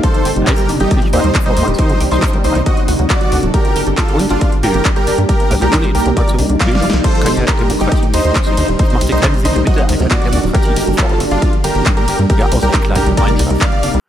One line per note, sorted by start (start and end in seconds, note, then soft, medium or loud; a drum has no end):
0.00 0.07 G3 medium
0.00 0.87 A#3 medium
0.00 0.31 A4 medium
0.00 0.30 C5 loud
0.00 kick loud
0.00 closed hi-hat medium
0.14 0.18 F3 medium
0.14 closed hi-hat soft
0.25 0.32 G1 medium
0.25 0.29 G4 loud
0.25 open hi-hat loud
0.36 0.43 G1 medium
0.36 0.43 G3 medium
0.36 closed hi-hat soft
0.47 0.51 D4 medium
0.47 0.68 G4 medium
0.47 0.68 A#4 loud
0.47 kick loud
0.47 clap loud
0.47 closed hi-hat medium
0.58 0.68 G3 loud
0.58 closed hi-hat soft
0.69 0.76 G1 medium
0.69 0.79 D4 medium
0.69 open hi-hat loud
0.80 0.87 G1 medium
0.80 0.90 G3 medium
0.80 1.00 D#4 medium
0.80 1.00 G4 medium
0.80 closed hi-hat soft
0.91 0.95 G3 medium
0.91 kick loud
0.91 closed hi-hat medium
1.02 1.06 F3 medium
1.02 closed hi-hat soft
1.13 1.20 D#2 loud
1.13 1.33 D#4 medium
1.13 1.17 G4 loud
1.13 1.33 C5 loud
1.13 open hi-hat loud
1.24 1.31 D#2 medium
1.24 1.30 G3 medium
1.24 closed hi-hat soft
1.35 1.39 D4 medium
1.35 kick loud
1.35 clap loud
1.35 closed hi-hat medium
1.46 1.55 G3 loud
1.46 1.66 D#4 medium
1.46 1.66 C5 loud
1.46 closed hi-hat soft
1.57 1.64 D#2 medium
1.57 1.66 D4 medium
1.57 open hi-hat loud
1.68 1.75 D#1 medium
1.68 1.77 G3 medium
1.68 closed hi-hat soft
1.79 1.82 G3 medium
1.79 1.99 D#4 medium
1.79 1.99 C5 loud
1.79 kick loud
1.79 closed hi-hat loud
1.89 1.93 F3 medium
1.89 closed hi-hat soft
2.00 2.07 C2 medium
2.00 2.04 G4 loud
2.00 open hi-hat loud
2.11 2.18 C2 medium
2.11 2.18 G3 medium
2.11 2.32 D#4 medium
2.11 2.32 C5 medium
2.11 closed hi-hat soft
2.22 2.26 D4 medium
2.22 kick loud
2.22 clap loud
2.22 closed hi-hat medium
2.33 2.43 G3 loud
2.33 closed hi-hat soft
2.44 2.51 C2 medium
2.44 2.54 D4 medium
2.44 2.58 D#4 medium
2.44 2.58 C5 medium
2.44 open hi-hat loud
2.55 2.62 C2 medium
2.55 2.65 G3 medium
2.55 closed hi-hat soft
2.66 2.70 F#3 medium
2.66 5.27 D4 medium
2.66 2.80 F#4 medium
2.66 2.80 D#5 medium
2.66 kick loud
2.66 closed hi-hat loud
2.77 2.81 F#3 medium
2.77 closed hi-hat soft
2.88 2.95 D2 loud
2.88 2.92 F#4 loud
2.88 open hi-hat loud
2.99 3.06 D2 medium
2.99 3.06 F#3 medium
2.99 closed hi-hat soft
3.10 3.14 D4 medium
3.10 3.37 F#4 medium
3.10 3.37 D5 loud
3.10 kick loud
3.10 clap loud
3.10 closed hi-hat medium
3.21 3.31 F#3 loud
3.21 closed hi-hat soft
3.32 3.39 D2 medium
3.32 3.42 D4 medium
3.32 open hi-hat loud
3.43 3.50 D1 medium
3.43 3.53 F#3 medium
3.43 closed hi-hat soft
3.54 7.88 G3 medium
3.54 3.58 G3 medium
3.54 7.88 A#3 medium
3.54 3.81 G4 medium
3.54 3.81 A#4 loud
3.54 kick loud
3.54 closed hi-hat loud
3.65 3.69 F3 medium
3.65 closed hi-hat soft
3.76 3.83 G1 loud
3.76 3.80 G4 loud
3.76 open hi-hat loud
3.87 3.94 G1 medium
3.87 3.93 G3 medium
3.87 closed hi-hat soft
3.98 4.01 D4 medium
3.98 4.18 F4 medium
3.98 4.18 A4 loud
3.98 kick loud
3.98 clap loud
3.98 closed hi-hat loud
4.08 4.18 G3 loud
4.08 closed hi-hat soft
4.19 4.26 G1 loud
4.19 4.29 D4 medium
4.19 open hi-hat loud
4.30 4.37 G1 medium
4.30 4.40 G3 medium
4.30 4.51 D4 medium
4.30 4.51 F4 loud
4.30 closed hi-hat soft
4.41 4.45 G3 medium
4.41 kick loud
4.41 closed hi-hat loud
4.52 4.56 F3 medium
4.52 closed hi-hat soft
4.63 4.70 G1 loud
4.63 4.83 G4 medium
4.63 4.67 G4 loud
4.63 4.83 A#4 medium
4.63 open hi-hat loud
4.74 4.81 G1 medium
4.74 4.81 G3 medium
4.74 closed hi-hat soft
4.85 4.89 D4 medium
4.85 kick loud
4.85 clap loud
4.85 closed hi-hat loud
4.96 5.06 G3 loud
4.96 5.16 G4 medium
4.96 5.16 A#4 loud
4.96 closed hi-hat soft
5.07 5.14 G1 medium
5.07 5.17 D4 medium
5.07 open hi-hat loud
5.18 5.25 G2 medium
5.18 5.28 G3 medium
5.18 closed hi-hat soft
5.29 7.03 C3 medium
5.29 5.33 G3 medium
5.29 7.03 D#4 medium
5.29 5.49 G4 medium
5.29 5.49 A#4 loud
5.29 kick loud
5.29 closed hi-hat loud
5.40 5.44 F3 medium
5.40 closed hi-hat soft
5.51 5.58 C2 medium
5.51 5.55 G4 loud
5.51 open hi-hat loud
5.62 5.69 C2 medium
5.62 5.68 G3 medium
5.62 5.82 G4 medium
5.62 5.82 A#4 loud
5.62 clap soft
5.62 closed hi-hat soft
5.73 5.77 D4 medium
5.73 kick loud
5.73 clap loud
5.73 closed hi-hat loud
5.84 5.93 G3 loud
5.84 closed hi-hat soft
5.95 6.02 C2 medium
5.95 6.04 D4 medium
5.95 6.08 G4 medium
5.95 6.08 A#4 medium
5.95 open hi-hat loud
6.06 6.13 C2 medium
6.06 6.15 G3 medium
6.06 closed hi-hat soft
6.17 6.20 G3 medium
6.17 6.30 A#4 medium
6.17 6.30 D5 medium
6.17 kick loud
6.17 closed hi-hat loud
6.28 6.31 F3 medium
6.28 closed hi-hat soft
6.38 6.46 C2 loud
6.38 6.42 D4 medium
6.38 open hi-hat loud
6.49 6.56 C2 medium
6.49 6.56 D3 medium
6.49 closed hi-hat soft
6.60 6.67 G3 medium
6.60 6.87 D5 medium
6.60 6.87 F5 loud
6.60 kick loud
6.60 snare medium
6.60 clap loud
6.60 closed hi-hat loud
6.71 6.78 G3 medium
6.71 snare medium
6.71 closed hi-hat soft
6.82 6.89 G1 medium
6.82 6.86 G3 medium
6.82 open hi-hat loud
6.90 7.00 C2 medium
6.90 7.00 F3 medium
6.90 snare loud
6.90 closed hi-hat soft
7.04 7.08 G3 medium
7.04 8.78 D4 medium
7.04 7.31 A4 medium
7.04 7.31 C5 loud
7.04 kick loud
7.04 closed hi-hat loud
7.04 crash medium
7.15 7.19 F3 medium
7.15 closed hi-hat soft
7.26 7.33 G1 medium
7.26 7.30 G3 medium
7.26 open hi-hat loud
7.26 ride medium
7.37 7.44 G1 medium
7.37 7.43 G3 medium
7.37 closed hi-hat soft
7.48 7.52 D4 medium
7.48 7.68 G4 medium
7.48 7.68 A#4 loud
7.48 kick loud
7.48 clap loud
7.48 closed hi-hat loud
7.59 7.68 G3 loud
7.59 closed hi-hat soft
7.70 7.77 G1 loud
7.70 7.79 D4 medium
7.70 open hi-hat loud
7.70 ride medium
7.81 7.88 G1 medium
7.81 7.90 G3 medium
7.81 8.01 D#4 medium
7.81 8.01 G4 medium
7.81 closed hi-hat soft
7.92 7.96 G3 medium
7.92 kick loud
7.92 closed hi-hat loud
8.03 8.07 F3 medium
8.03 closed hi-hat soft
8.14 8.21 D#2 loud
8.14 8.18 G3 medium
8.14 8.34 D#4 medium
8.14 8.34 C5 medium
8.14 open hi-hat loud
8.14 ride medium
8.25 8.32 D#2 medium
8.25 8.31 G3 medium
8.25 closed hi-hat soft
8.35 8.39 D4 medium
8.35 kick loud
8.35 clap loud
8.35 closed hi-hat loud
8.46 8.56 G3 loud
8.46 8.67 D#4 medium
8.46 8.67 C5 loud
8.46 closed hi-hat soft
8.57 8.64 D#2 medium
8.57 8.67 D4 medium
8.57 open hi-hat loud
8.57 ride medium
8.68 8.75 D#1 medium
8.68 8.78 G3 medium
8.68 closed hi-hat soft
8.79 9.00 D#4 medium
8.79 9.00 C5 loud
8.79 kick loud
8.79 closed hi-hat loud
8.90 8.94 F3 medium
8.90 closed hi-hat soft
9.01 9.08 C2 medium
9.01 9.05 G3 medium
9.01 open hi-hat loud
9.01 ride medium
9.12 9.19 C2 medium
9.12 9.19 G3 medium
9.12 9.32 D#4 medium
9.12 9.32 C5 medium
9.12 closed hi-hat soft
9.23 9.27 D4 medium
9.23 kick loud
9.23 clap loud
9.23 closed hi-hat loud
9.34 9.44 G3 loud
9.34 closed hi-hat soft
9.45 9.52 C2 loud
9.45 9.55 D4 medium
9.45 9.59 D#4 medium
9.45 9.59 C5 medium
9.45 open hi-hat loud
9.45 ride medium
9.56 9.63 C2 medium
9.56 9.66 G3 medium
9.56 closed hi-hat soft
9.67 9.71 F#3 medium
9.67 12.27 D4 medium
9.67 9.80 F#4 medium
9.67 9.80 D#5 medium
9.67 kick loud
9.67 closed hi-hat loud
9.78 9.82 F#3 medium
9.78 closed hi-hat soft
9.89 9.96 D2 loud
9.89 9.93 F#3 medium
9.89 open hi-hat loud
9.89 ride medium
10.00 10.07 D2 medium
10.00 10.06 F#3 medium
10.00 closed hi-hat soft
10.11 10.15 D4 medium
10.11 10.38 F#4 medium
10.11 10.38 D5 loud
10.11 kick loud
10.11 clap loud
10.11 closed hi-hat medium
10.22 10.31 F#3 loud
10.22 closed hi-hat soft
10.33 10.40 D2 medium
10.33 10.42 D4 medium
10.33 open hi-hat loud
10.33 ride medium
10.44 10.51 D1 medium
10.44 10.53 F#3 medium
10.44 closed hi-hat soft
10.54 14.00 G3 medium
10.54 10.58 G3 medium
10.54 14.00 A#3 medium
10.54 10.82 G4 medium
10.54 10.82 A#4 loud
10.54 kick loud
10.54 closed hi-hat medium
10.65 10.69 F3 medium
10.65 closed hi-hat soft
10.76 10.83 G1 loud
10.76 10.80 G3 medium
10.76 open hi-hat loud
10.76 ride medium
10.87 10.94 G1 medium
10.87 10.94 G3 medium
10.87 closed hi-hat soft
10.98 11.02 D4 medium
10.98 11.19 F4 medium
10.98 11.19 A4 loud
10.98 kick loud
10.98 clap loud
10.98 closed hi-hat medium
11.09 11.19 G3 loud
11.09 closed hi-hat soft
11.20 11.27 G1 loud
11.20 11.30 D4 medium
11.20 open hi-hat loud
11.20 ride medium
11.31 11.38 G1 medium
11.31 11.41 G3 medium
11.31 11.52 D4 medium
11.31 11.52 F4 loud
11.31 closed hi-hat soft
11.42 11.46 G3 medium
11.42 kick loud
11.42 closed hi-hat medium
11.53 11.57 F3 medium
11.53 closed hi-hat soft
11.64 11.71 G1 loud
11.64 11.68 G3 medium
11.64 11.84 G4 medium
11.64 11.84 A#4 medium
11.64 open hi-hat loud
11.64 ride medium
11.75 11.82 G1 medium
11.75 11.81 G3 medium
11.75 closed hi-hat soft
11.86 11.90 D4 medium
11.86 kick loud
11.86 clap loud
11.86 closed hi-hat medium
11.97 12.07 G3 loud
11.97 12.17 G4 medium
11.97 12.17 A#4 loud
11.97 closed hi-hat soft
12.08 12.15 G1 medium
12.08 12.17 D4 medium
12.08 open hi-hat loud
12.08 ride medium
12.19 12.26 G2 medium
12.19 12.28 G3 medium
12.19 closed hi-hat soft
12.30 14.00 C3 medium
12.30 12.34 G3 medium
12.30 14.00 D#4 medium
12.30 12.50 G4 medium
12.30 12.50 A#4 loud
12.30 kick loud
12.30 closed hi-hat medium
12.41 12.45 F3 medium
12.41 closed hi-hat soft
12.52 12.59 C2 medium
12.52 12.56 G3 medium
12.52 open hi-hat loud
12.52 ride medium
12.63 12.70 C2 medium
12.63 12.69 G3 medium
12.63 12.83 G4 medium
12.63 12.83 A#4 loud
12.63 closed hi-hat soft
12.74 12.78 D4 medium
12.74 kick loud
12.74 clap loud
12.74 closed hi-hat medium
12.85 12.94 G3 loud
12.85 closed hi-hat soft
12.95 13.02 C2 loud
12.95 13.05 D4 medium
12.95 13.09 G4 medium
12.95 13.09 A#4 medium
12.95 kick medium
12.95 open hi-hat loud
12.95 ride medium
13.06 13.13 C2 medium
13.06 13.16 G3 medium
13.06 closed hi-hat soft
13.17 13.21 G3 medium
13.17 13.31 A#4 medium
13.17 13.31 D5 medium
13.17 kick loud
13.17 closed hi-hat medium
13.28 13.32 F3 medium
13.28 closed hi-hat soft
13.39 13.46 C2 loud
13.39 13.43 G3 medium
13.39 open hi-hat loud
13.39 ride medium
13.50 13.57 C2 medium
13.50 13.57 G3 medium
13.50 closed hi-hat soft
13.61 13.65 D4 medium
13.61 13.88 D5 medium
13.61 13.88 F5 loud
13.61 kick loud
13.61 clap loud
13.61 closed hi-hat medium
13.72 13.82 G3 loud
13.72 closed hi-hat soft
13.83 13.90 G1 medium
13.83 13.93 D4 medium
13.83 open hi-hat loud
13.83 ride medium
13.94 14.00 C2 medium
13.94 14.00 G3 medium
13.94 closed hi-hat soft